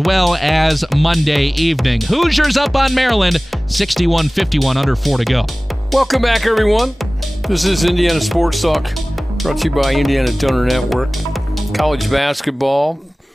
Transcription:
0.05 kick
0.27 open hi-hat
0.49 kick
0.70 open hi-hat
0.92 kick
1.14 open hi-hat
1.35 kick
1.57 open hi-hat
1.79 kick
2.01 open hi-hat
2.22 kick
2.44 open hi-hat
2.66 kick
2.88 open hi-hat
3.09 kick
3.31 open hi-hat
3.53 kick
3.75 open hi-hat
3.96 kick
4.18 open hi-hat
4.40 kick
4.62 open hi-hat
4.83 kick
5.05 open hi-hat
5.27 kick
5.48 kick, open hi-hat
5.70 kick
5.92 open hi-hat
6.14 kick
6.35 open hi-hat
6.57 kick
6.79 open hi-hat
7.01 G#3, kick
7.12 G#1
7.22 G#1 D#4, open hi-hat
7.34 G#1
7.44 E4, kick
7.56 G#1
7.66 G#1 D#4, open hi-hat
7.77 G#1 G#3
7.88 kick
7.99 G#1 D#4
8.09 G#1, open hi-hat
8.21 G#2 E4
8.31 kick
8.43 G#1 D#4
8.53 G#2 G#3, open hi-hat
8.64 G#1
8.75 D#4, kick
8.86 G#1
8.96 D#1 E4, open hi-hat
9.08 G#1
9.18 D#4, kick
9.30 D#1 G#3
9.40 D#1, open hi-hat
9.51 D#1 D#4
9.62 kick
9.73 G#1 E4
9.83 G#1, open hi-hat
9.95 G#1 D#4
10.05 G#3, kick
10.17 G#1
10.27 G#1 D#4, open hi-hat
10.38 G#1
10.49 E4, kick
10.60 G#1
10.70 G#1 D#4, open hi-hat
10.82 G#1 G#3
10.92 kick
11.04 G#1 D#4
11.14 G#1, open hi-hat
11.25 G#1 E4
11.36 kick
11.47 G#1 D#4
11.57 G#1 G#3, open hi-hat
11.69 G#2
11.79 D#4, kick
11.90 G#1
12.01 G#2 E4, open hi-hat
12.12 G#1

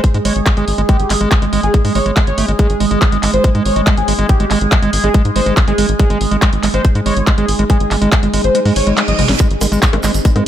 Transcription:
Already playing: G#3 D#4 G#4 D#5 G#5
0.04 kick, closed hi-hat
0.14 G#2 G#3, closed hi-hat
0.25 G#1 G#3 C#5, open hi-hat
0.36 G#1, closed hi-hat
0.46 G#3, kick, clap, closed hi-hat
0.57 G#1 G#3 G#4, closed hi-hat
0.68 G#1, open hi-hat
0.78 G#1 G#3, closed hi-hat
0.89 G#3 G4, kick, closed hi-hat
1.00 G#1, closed hi-hat
1.10 G#1 G#3, clap, open hi-hat
1.21 G#1 G#3, closed hi-hat
1.31 kick, clap, closed hi-hat
1.42 G#1 G#3, closed hi-hat
1.53 G#1 G#3, open hi-hat
1.63 G#1 G#4, closed hi-hat
1.74 G#3, kick, closed hi-hat
1.85 G#2 G#3, open hi-hat
1.95 G#1 G#3 C#5, open hi-hat
2.06 G#1 G#3, closed hi-hat
2.17 G#3, kick, clap, closed hi-hat
2.27 G#1 C#5, closed hi-hat
2.38 G#1 A3, open hi-hat
2.48 G#1 G#3, closed hi-hat
2.59 G#3 G#4, kick, closed hi-hat
2.70 G#1, closed hi-hat
2.80 G#1 G#3, open hi-hat
2.91 G#1 G#3, closed hi-hat
3.02 kick, clap, closed hi-hat
3.12 G#1 G#3, closed hi-hat
3.23 G#1 G#3, clap, open hi-hat
3.34 G#1 C5, closed hi-hat
3.44 G#3, kick, closed hi-hat
3.55 G#2 G#3, closed hi-hat
3.65 G#1 C#5, open hi-hat
3.76 G#1 G#3, closed hi-hat
3.87 G#3, kick, clap, closed hi-hat
3.97 G#1 G#4, closed hi-hat
4.08 G#1 G#3, open hi-hat
4.19 G#1 G#3, closed hi-hat
4.29 G4, kick, closed hi-hat
4.40 G#1 G#3, closed hi-hat
4.51 G#1 G#3, clap, open hi-hat
4.61 G#1, closed hi-hat
4.72 G#3, kick, clap, closed hi-hat
4.82 G#1 G#3, closed hi-hat
4.93 G#1, open hi-hat
5.04 G#1 G#3 G#4, closed hi-hat
5.14 G#3, kick, closed hi-hat
5.25 G#2, closed hi-hat
5.36 G#1 G#3 C5, open hi-hat
5.46 G#1 G#3, closed hi-hat
5.57 kick, clap, closed hi-hat
5.68 G#1 G#3 G#4, closed hi-hat
5.78 G#1 G#3, open hi-hat
5.89 G#1, closed hi-hat
6.00 G#3 G#4, kick, closed hi-hat
6.10 G#1 G#3, closed hi-hat
6.21 G#1, open hi-hat
6.31 G#1 G#3, closed hi-hat
6.42 G#3, kick, clap, closed hi-hat
6.53 G#1, closed hi-hat
6.63 G#1 G#3, clap, open hi-hat
6.74 G#1 G#3 C5, closed hi-hat
6.85 kick, closed hi-hat
6.95 G#2 G#3, closed hi-hat
7.06 G#1 G#3 C#5, open hi-hat
7.16 G#1, closed hi-hat
7.27 G#3, kick, clap, closed hi-hat
7.38 G#1 G#3 G#4, closed hi-hat
7.48 G#1, open hi-hat
7.59 G#1 G#3, closed hi-hat
7.70 G#3 G#4, kick, closed hi-hat
7.80 G#1, closed hi-hat
7.91 G#1 G#3, clap, open hi-hat
8.02 G#1 G#3, closed hi-hat
8.12 kick, clap, closed hi-hat
8.23 G#1 G#3, closed hi-hat
8.34 G#1 G#3, open hi-hat
8.44 G#1 C5, closed hi-hat
8.55 G#3, closed hi-hat, reverse cymbal
8.65 G#2 G#3, open hi-hat
8.76 G#1 C#5, open hi-hat
8.87 G#1 G#3, closed hi-hat
8.97 G#3, clap, closed hi-hat
9.08 G#1 D#5, closed hi-hat, high tom
9.19 G#1 G#3, open hi-hat, mid tom
9.29 G#1 G3, snare, closed hi-hat
9.40 G#3 C4 C5, kick, closed hi-hat, maracas
9.51 G#1, closed hi-hat
9.61 G#1 G#3, open hi-hat, high bongo, maracas
9.72 G#1 G#3, closed hi-hat, maracas
9.82 kick, clap, closed hi-hat, maracas
9.93 G#1 G#3, closed hi-hat, high bongo
10.03 G#1 G#3, clap, open hi-hat, maracas
10.14 G#1, closed hi-hat, maracas
10.25 G#3, kick, closed hi-hat, maracas
10.36 G#2 G#3 C4, closed hi-hat, high bongo

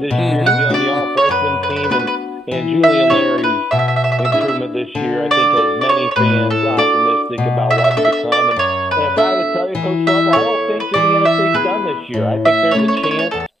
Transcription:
0.11 B2
0.46 F#5
0.69 B3 D4 F#4
0.74 D5
1.17 C#5
1.29 F#2 B4
1.63 B4
1.70 B4
1.76 B4
1.84 B4
1.90 B3 D4 F#4 B4
1.99 B4
2.07 B4
2.51 E3
2.83 E5
3.10 D4 E4 G#4 C#5
3.38 C#5
3.44 B4
3.71 B2 E5
3.79 E5
3.88 E5
3.96 E5
4.04 E5
4.12 E5
4.19 E5
4.25 E5
4.32 D4 E4 G#4 E5
4.41 E5
4.48 E5
4.95 D3
5.31 D5
5.56 D4 F#4 A4
5.81 D5
5.89 C#5
6.11 C#5
6.16 A2 B4
6.50 A4
6.77 D4 F#4 A4 D5
7.38 B2
7.71 E5
7.78 E5
7.84 E5
7.91 E5
7.97 B3 D4 A4 E5
8.05 E5
8.12 E5
8.32 D5
8.51 D5
8.56 F#2 C#5
8.91 B4
9.16 B3 D4 A4 E5
9.75 E3
10.07 E5
10.33 B3 E4 A4 C#5
10.80 B4
10.94 E3 D5
11.25 E5
11.54 B3 E4 G#4 B4
12.14 A2
12.45 E5
12.71 A3 C#4 E4 C#5
12.79 C#5
12.88 C#5
12.97 C#5
13.03 C#5
13.11 C#5
13.19 C#5
13.31 E2 A4
13.40 A4

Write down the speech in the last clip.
this mm-hmm. year to mm-hmm. be on the all freshman team. And, and Julian Larry's improvement this year, I think has many fans optimistic about what's to come. And, and if I had to tell you, Coach Lovell, I don't think Indiana State's done this year. I think there's a chance